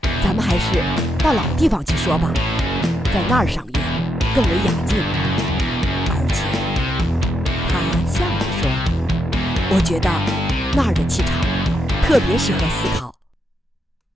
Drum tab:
HH |o---o---o---o---|o---o---o---o---|o---o---o-------|o---o---o---o---|
SD |--------o-------|--------o-------|--------o-----o-|--------o-------|
T1 |----------------|----------------|------------o---|----------------|
T2 |----------------|----------------|-------------o--|----------------|
FT |----------------|----------------|---------------o|----------------|
BD |o---o-o---o-----|o---o-o---o-----|o---o-o---o-----|o-o-o-o---o-o-o-|

HH |o---o---o---o---|o---o---o---o---|o---o---o---o---|
SD |--------o-------|--------o-------|--------o-----o-|
T1 |----------------|----------------|----------------|
T2 |----------------|----------------|----------------|
FT |----------------|----------------|---------------o|
BD |o-o-o-o---o-o-o-|o-o-o-o---o-o-o-|o-o-o-o-----o---|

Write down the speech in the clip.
咱们还是到老地方去说吧，在那儿赏月。”更为雅静，而且，他笑着说：“我觉得那儿的气场特别适合思考。”